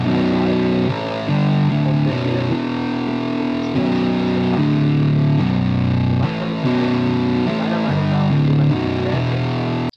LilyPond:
\new Staff \with { instrumentName = "Distorted electric guitar" } { \clef bass \time 4/4 \key b \minor \tempo 4 = 73 <b,, fis, b,>4 <a, e a>8 <g, d g>8 <d, a, d>8 <b,, fis, b,>8 <e, b, e>4~ | <e, b, e>8 <b,, fis, b,>4 <d, a, d>4 <b,, fis, b,>4 <a, e a>8 | <b,, fis, b,>4 <a, e a>8 <g, d g>8 <d, a, d>8 <b,, fis, b,>8 <e, b, e>4 | }